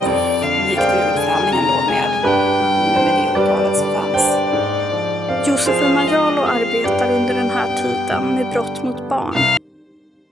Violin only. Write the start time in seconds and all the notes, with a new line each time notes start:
0.06 D5
0.43 F5
0.78 G5
1.16 G#5
1.52 A#5
1.88 G#5
2.27 G5
3.38 D5
5.68 F5
6.07 D#5
6.46 F5
6.85 G5
9.34 F5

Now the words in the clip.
gick till huvudförhandlingen då med, med det åtalet som fanns. Josefina Jalo arbetar under den här tiden med brott mot barn.